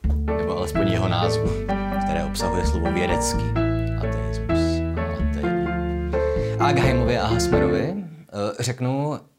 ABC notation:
X:1
M:4/4
L:1/8
Q:1/4=128
K:Dm
V:1 name="Grand piano"
z [A,Ad]2 [E,Ee]2 [A,Ad]2 [G,Gg] | [G,Gg]2 [B,Bd]2 [G,Gg] [B,Bd]2 [E,Ee]- | [E,Ee] [A,A^c]2 [E,Ee]2 [A,Ac]2 [F,Ff] | [F,Ff]2 [A,Ac]2 [F,Ff] [A,Ac]2 [F,Ff] |
[D,A,CDFA] z6 z |]
V:2 name="Upright bass" clef=bass
D,,3 A,,,3 G,,,2- | G,,,3 D,,2 B,,, A,,,2- | A,,,3 E,,3 D,,2- | D,,3 A,,,2 C,, D,,2 |
D,, z6 z |]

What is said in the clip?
Nebo alespoň jeho názvu, které obsahuje slovo vědecký ateismus. No, ale to je jedno. A Gheimovi a Hasmerovi eh, řeknu